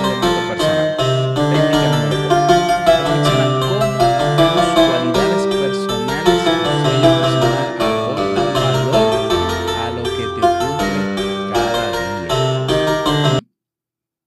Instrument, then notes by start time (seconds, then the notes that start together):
harpsichord
0.04 C5
0.23 F3 A4
0.60 D#3 C5
0.99 C3
1.36 D3
1.55 D#3
1.73 D3 A#4
1.93 A4
2.11 G4
2.30 F4
2.49 F3 F4
2.69 F5
2.87 E3 E5
3.06 D3
3.25 C3 D5
3.62 C5
3.81 E5
4.00 A#2 F5
4.20 D3
4.38 E3 D5
4.57 F3
4.76 E3 C5
5.14 G3 A#4
5.51 G4
5.89 A4
6.08 A#4
6.26 F3 A4
6.46 E3
6.65 D3
6.84 C3
7.03 E3 G4
7.23 C3
7.42 A#2 A#4
7.80 A2 D5
8.17 G2
8.37 A#2
8.55 C3 C5
8.74 A#4
8.93 A2 A4
9.12 G4
9.30 F2 A4
9.49 A#4
9.68 A4
10.05 G4
10.43 F4
10.60 A4
10.79 G2 A#4
11.17 G4
11.55 A#2 A#4
11.74 C5
11.93 A#4
12.30 C3 A4
12.69 D#3 G4
12.87 A#4
13.06 D3 C5
13.24 C3